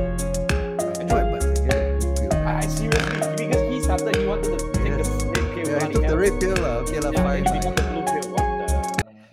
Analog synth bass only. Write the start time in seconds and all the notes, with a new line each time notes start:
Already playing: F1
0.50 C#2
1.10 G#1
1.41 C#2
1.71 C#2
2.31 D#1
2.92 A#1
3.83 C#2
4.29 D#1
4.74 G#1
5.35 D#2
5.96 B1
6.25 D#1
7.01 D#1
7.17 F#1
7.77 C#2
8.68 C#2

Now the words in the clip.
Man, Andrew. why must I get a blue pill, man? I seriously he- because he started, he wanted to take the red pill. Yeah, I bloody took the red pill. lah. Okay, lah, Yeah, fine. then you become you the blue pill. What the Uh,